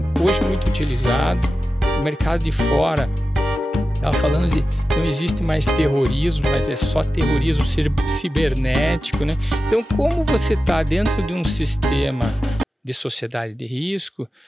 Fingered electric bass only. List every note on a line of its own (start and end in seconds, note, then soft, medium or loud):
0.00 0.25 D#2 loud
0.29 0.67 F1 medium
0.67 1.02 G1 loud
1.05 1.40 A#1 medium
1.44 1.98 F1 medium
2.21 2.56 G1 loud
2.60 2.77 A#1 medium
2.98 3.52 G1 medium
3.75 4.10 G#1 loud
4.14 4.49 C2 medium
4.52 5.06 G1 medium
5.29 5.64 G#1 medium
5.68 5.86 C2 medium
6.06 6.41 G#1 loud
6.45 6.62 F1 medium
6.83 7.18 G1 loud
7.21 7.56 A#1 medium
7.60 8.14 F1 loud
8.37 8.72 G1 medium
8.75 8.93 A#1 medium
9.14 9.68 G1 medium
9.91 10.26 G#1 medium
10.30 10.65 C2 medium
10.68 11.22 G1 medium
11.45 11.80 G#1 loud
11.84 12.02 C2 medium
12.22 12.63 G#1 medium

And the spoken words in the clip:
hoje muito utilizado, o mercado de fora Estava falando de não existe mais terrorismo, mas é só terrorismo cibernético, né? Então, como você está dentro de um sistema de sociedade de risco,